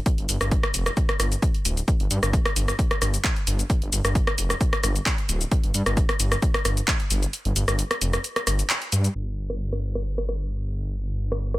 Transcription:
0.06 kick, closed hi-hat, shaker
0.18 G1, closed hi-hat
0.29 G1, open hi-hat, shaker
0.41 G1, cross-stick, closed hi-hat, shaker
0.51 kick, closed hi-hat, shaker
0.63 cross-stick, closed hi-hat
0.74 F1, open hi-hat, shaker
0.86 cross-stick, closed hi-hat, shaker
0.97 kick, closed hi-hat, shaker
1.09 cross-stick, closed hi-hat
1.20 G1, cross-stick, open hi-hat, shaker
1.32 closed hi-hat, shaker
1.42 kick, closed hi-hat, shaker
1.54 closed hi-hat
1.65 D1, open hi-hat, shaker
1.77 closed hi-hat, shaker
1.88 kick, closed hi-hat, shaker
2.00 G1, closed hi-hat
2.11 G2, open hi-hat, shaker
2.23 G1, cross-stick, closed hi-hat, shaker
2.33 kick, closed hi-hat, shaker
2.46 cross-stick, closed hi-hat
2.56 G1, open hi-hat, shaker
2.68 cross-stick, closed hi-hat, shaker
2.79 kick, closed hi-hat, shaker
2.91 cross-stick, closed hi-hat
3.02 G1, cross-stick, open hi-hat, shaker
3.14 closed hi-hat, shaker
3.24 kick, clap, closed hi-hat, shaker
3.36 closed hi-hat
3.47 G1, open hi-hat, shaker
3.59 closed hi-hat, shaker
3.70 kick, closed hi-hat, shaker
3.82 G1, closed hi-hat
3.92 G1, open hi-hat, shaker
4.04 G1, cross-stick, closed hi-hat, shaker
4.15 kick, closed hi-hat, shaker
4.27 cross-stick, closed hi-hat
4.38 F1, open hi-hat, shaker
4.50 cross-stick, closed hi-hat, shaker
4.61 kick, closed hi-hat, shaker
4.73 cross-stick, closed hi-hat
4.83 G1, cross-stick, open hi-hat, shaker
4.96 closed hi-hat, shaker
5.06 kick, clap, closed hi-hat, shaker
5.18 closed hi-hat
5.29 D1, open hi-hat, shaker
5.41 closed hi-hat, shaker
5.51 kick, closed hi-hat, shaker
5.64 G1, closed hi-hat
5.74 G2, open hi-hat, shaker
5.86 G1, cross-stick, closed hi-hat, shaker
5.97 kick, closed hi-hat, shaker
6.09 cross-stick, closed hi-hat
6.20 G1, open hi-hat, shaker
6.32 cross-stick, closed hi-hat, shaker
6.42 kick, closed hi-hat, shaker
6.54 cross-stick, closed hi-hat
6.65 G1, cross-stick, open hi-hat, shaker
6.77 closed hi-hat, shaker
6.88 kick, clap, closed hi-hat, shaker
7.00 closed hi-hat
7.11 G1, open hi-hat, shaker
7.23 closed hi-hat, shaker
7.33 closed hi-hat, shaker
7.45 G1, closed hi-hat
7.56 G1, open hi-hat, shaker
7.68 G1, cross-stick, closed hi-hat, shaker
7.79 closed hi-hat, shaker
7.91 cross-stick, closed hi-hat
8.01 F1, open hi-hat, shaker
8.13 cross-stick, closed hi-hat, shaker
8.24 closed hi-hat, shaker
8.36 cross-stick, closed hi-hat
8.47 G1, cross-stick, open hi-hat, shaker
8.59 closed hi-hat, shaker
8.70 clap, closed hi-hat, shaker
8.82 closed hi-hat
8.92 G2, open hi-hat, shaker
9.04 closed hi-hat, shaker
9.15 G1
9.50 cross-stick
9.72 cross-stick
9.95 cross-stick
10.18 cross-stick
10.29 cross-stick
11.32 cross-stick
11.54 cross-stick

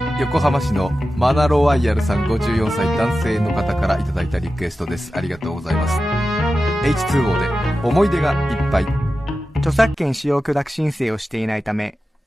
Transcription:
Already playing: B1 B3 B4
0.07 C#3
0.35 F2
0.48 B2
0.63 C#2
0.76 C#3, muted fingered electric bass stroke
0.91 C#2
1.02 B2
1.17 F2
1.30 D#2 D#3
1.58 D#2
1.72 F3
1.99 G#3
2.12 C#2 F#3 F#4
2.26 F#3
2.40 G#3 G#4
2.55 F#2
2.67 D#3 A#3 A#4
2.82 D#2
2.94 C#3
3.10 D#2
3.22 F3 F4
3.36 G#2
3.49 C#2 C#3
3.77 C#2
3.91 F3
4.20 D#3
4.32 B1
4.47 muted clean electric guitar stroke
4.88 B2
5.15 C#3
5.42 B2
5.70 D#2 D#3 G#3 D#4
5.85 F#3 F#4
5.97 G#3 G#4
6.12 A#1 F#3
6.25 muted fingered electric bass stroke
6.38 D#2 D#3 A#3 A#4
6.53 D#2 G#3 G#4
6.68 F3
6.81 A#1
6.94 F#3 F#4, muted fingered electric bass stroke
7.09 F#2 C#3 A#3 A#4
7.23 A#1
7.36 F#3
7.50 G#3 G#4
7.63 A#1 D#3 F3 D#4
7.76 C#3 C#4
7.91 C#2 C#3
8.18 C#2
8.32 F3
8.59 C#2 C#3
8.73 C#2
8.87 B1 C#3
9.00 G#1
9.28 D#3
9.55 C#2 C#3
9.83 D#3

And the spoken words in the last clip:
横浜市のマナロワイヤルさん54歳男性の方からいただいたリクエストです。ありがとうございます。H2O で思い出がいっぱい 著作権使用許諾申請をしていないため、